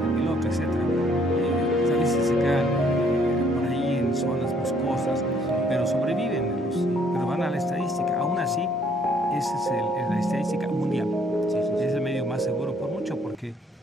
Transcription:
<<
  \new Staff \with { instrumentName = "Steel tongue drum" } { \time 4/4 \key f \minor \tempo 4 = 72 << { r8 c''8 bes'16 f''8 f''8. des''16 c''16 des''16 ees''8. | r16 f''16 des''8 c''16 g''8 g''8. ees''16 des''16 ees''16 f''8. | r16 bes''16 g''8 f''16 c'''8 c'''8. aes''16 g''16 aes''16 bes''8. | r16 des''16 bes'8 aes'16 ees''8 ees''8. c''16 bes'16 c''16 des''8. | } \\ { bes8 r16 f'8 r16 bes'8 bes'8 r16 des''8 r16 f'8 | c'8 r16 g'8 r16 c''8 c''8 r16 ees''8 r16 g'8 | f'8 r16 c''8 r16 f''8 f''8 r16 aes''8 r16 c''8 | aes8 r16 ees'8 r16 aes'8 aes'8 r16 c''8 r16 ees'8 | } >> }
  \new Staff \with { instrumentName = "Steel tongue drum" } { \clef bass \time 4/4 \key f \minor r1 | r1 | f1 | f1 | }
  \new Staff \with { instrumentName = "Ambient pad" } { \clef bass \time 4/4 \key f \minor << { <des bes f'>1 | <c g ees'>1 | r1 | r1 | } \\ { f,1~ | f,1 | r1 | r1 | } >> }
>>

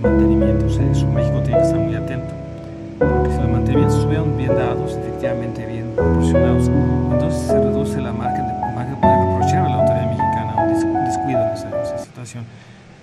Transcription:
<<
  \new Staff \with { instrumentName = "Grand piano" } { \time 4/4 \key fis \minor \tempo 4 = 80 << { b'8 cis''4 d''8 e''4. r8 | b'4 a'4 cis''4 cis''4 | b'8 cis''4 d''8 e''4 fis''8 gis''8 | a''8 fis''8 e''8 a''8 gis''8 fis''8 e''8 d''8 | } \\ { e'2 b'2 | fis'2 a'2 | gis'2 gis'2 | e''2 e''2 | } >> }
  \new Staff \with { instrumentName = "Grand piano" } { \clef bass \time 4/4 \key fis \minor cis,8 gis,8 cis4 e2 | d,8 a,8 d4 fis2 | e,8 b,8 d4 gis2 | fis,8 cis8 a4 e'2 | }
>>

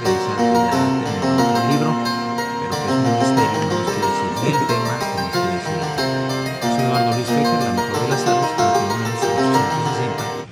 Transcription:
<<
  \new Staff \with { instrumentName = "Harpsichord" } { \time 4/4 \key bes \major \tempo 4 = 92 d''8. bes'16 a'4 bes'16 c''16 d''8 c''8 bes'8 | d''4 bes'8. a'16 bes'8 d''16 bes'16 c''16 d''16 ees''16 g''16 | f''4 c''8 d''16 ees''16 d''16 ees''16 f''16 d''16 ees''16 c''16 d''16 bes'16 | a'16 g'16 f'16 ees'16 f'16 g'16 bes'16 a'16 g'8 bes'4 d''8 | }
  \new Staff \with { instrumentName = "Harpsichord" } { \clef bass \time 4/4 \key bes \major fis8 bes,8 c8 d16 c16 bes,2 | d16 c16 bes,16 c16 d16 ees16 f16 g4~ g16 a8 g8 | f8 ees16 d16 c4 bes,4 bes,4 | d4 a,4 bes,16 c16 d16 ees16 d4 | }
>>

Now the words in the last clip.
de avisar que ya terminó otro libro pero que es un misterio, no nos quiere decir ni el tema ni nos quiere decir el título. Soy Eduardo Luis Fejer, la mejor de las tardes, continúen en el 860,